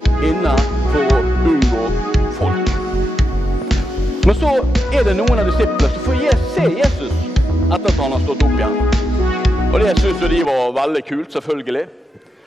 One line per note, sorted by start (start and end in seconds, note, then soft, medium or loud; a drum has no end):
0.00 2.10 B3 medium
0.00 4.19 D#4 medium
0.05 0.17 B1 loud
0.05 2.12 F#3 medium
0.05 4.19 F#4 medium
0.05 0.86 G#4 loud
0.05 kick loud
0.19 0.30 B1 loud
0.45 0.56 B1 loud
0.58 kick loud
0.58 snare loud
0.71 0.82 B1 medium
0.84 0.95 B1 loud
0.84 1.61 F#4 loud
1.10 kick loud
1.23 1.34 B1 medium
1.36 1.47 B1 loud
1.62 1.73 B1 loud
1.62 1.89 F#4 loud
1.62 kick loud
1.62 snare loud
1.88 2.00 E1 loud
1.88 2.12 G#4 medium
2.14 2.26 F#1 loud
2.14 4.21 A#3 medium
2.14 4.21 C#4 medium
2.14 2.26 G#4 loud
2.14 kick loud
2.40 2.52 F#2 medium
2.40 3.15 F#4 medium
2.67 2.78 F#1 medium
2.67 kick loud
2.67 snare loud
2.92 3.04 F#1 loud
3.19 kick loud
3.32 3.43 F#1 medium
3.45 3.56 F#1 medium
3.71 3.82 F#1 loud
3.71 kick loud
3.71 snare loud
3.97 4.08 F#1 loud
4.23 4.34 B1 loud
4.23 6.30 F#3 medium
4.23 10.45 B3 medium
4.23 10.45 D#4 medium
4.23 6.29 F#4 medium
4.23 kick loud
4.36 4.47 B1 loud
4.62 4.74 B1 loud
4.75 5.12 B4 medium
4.75 kick loud
4.75 snare loud
4.88 5.00 B1 loud
5.01 5.13 B1 loud
5.14 5.28 C#5 medium
5.27 6.01 D#5 loud
5.27 kick loud
5.41 5.52 B1 medium
5.54 5.65 B1 loud
5.79 5.91 B1 loud
5.79 kick loud
5.79 snare loud
6.05 6.17 D#2 medium
6.05 6.54 B4 medium
6.31 6.43 E2 loud
6.31 8.38 G#3 medium
6.31 8.38 E4 medium
6.31 kick loud
6.58 6.69 E3 medium
6.84 6.95 E2 loud
6.84 kick loud
6.84 snare loud
7.10 7.21 E2 loud
7.36 kick loud
7.49 7.60 E2 medium
7.62 7.73 E2 medium
7.88 8.00 E2 loud
7.88 kick loud
7.88 snare loud
8.14 8.26 E2 medium
8.40 8.52 B1 loud
8.40 10.45 F#3 medium
8.40 10.45 F#4 medium
8.40 9.15 G#4 loud
8.40 kick loud
8.54 8.65 B1 loud
8.79 8.91 B1 loud
8.92 kick loud
8.92 snare loud
9.06 9.17 B1 medium
9.18 9.30 B1 loud
9.18 9.67 F#4 loud
9.45 kick loud
9.58 9.69 B1 medium
9.71 9.82 B1 loud
9.97 10.08 B1 loud
9.97 10.45 F#4 medium
9.97 kick loud
9.97 snare loud
10.23 10.34 E1 loud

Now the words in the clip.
inne for å unngå folk. Men så er det noen av disiplene som får se Jesus etter at han har stått opp igjen. Og det syns jo de var veldig kult, selvfølgelig.